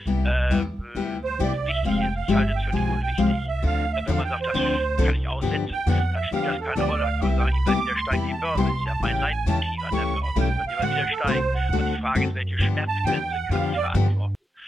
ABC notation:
X:1
M:4/4
L:1/8
Q:"Swing" 1/4=134
K:C
V:1 name="Accordion"
z4 z c d e | (3f g f e g _a g f e | f e (3f g c- c2 z2 | z g ^f e =f A d f |
(3e g b d' c' (3b a b c' a | g _a =a b ^c' b g f | ^f A c f2 z3 | z a g ^f =f d z2 |]
V:2 name="Steel-string acoustic guitar"
[C,G,B,EG] z [C,G,B,EG] z [C,G,B,EG] z [C,G,B,EG] z | [F,_A,CG] z [F,A,CG] z [F,A,CG] z [F,A,CG] z | [D,F,CDA] z [D,F,CDA] z [D,F,CDA] z [D,F,CDA] z | [D,F,B,DG] z [D,F,B,DG] z [D,F,B,DG] z [D,F,B,DG] z |
[C,G,B,EG] z [C,G,B,EG] z [C,G,B,EG] z [C,G,B,EG] z | [^C,E,A,^CG] z [C,E,A,CG] z [C,E,A,CG] z [C,E,A,CG] z | [D,A,C^FA] z [D,A,CFA] z [D,A,CFA] z [D,A,CFA] z | [D,F,B,DG] z [D,F,B,DG] z [D,F,B,DG] z [D,F,B,DG] z |]
V:3 name="Upright bass" clef=bass
C,,2 E,, z D,,2 C,,2 | F,,,2 G,,,2 B,,,2 C,,2 | D,,2 E,,2 D,,2 C,,2 | G,, z F,,2 E,,2 D,,2 |
C,,2 D,,2 E,,2 C,,2 | A,,,2 E,,2 ^C,,2 B,,, z | A,,, z C,,2 D,,2 ^F,,2 | G,,2 E,,2 F,,2 G,,2 |]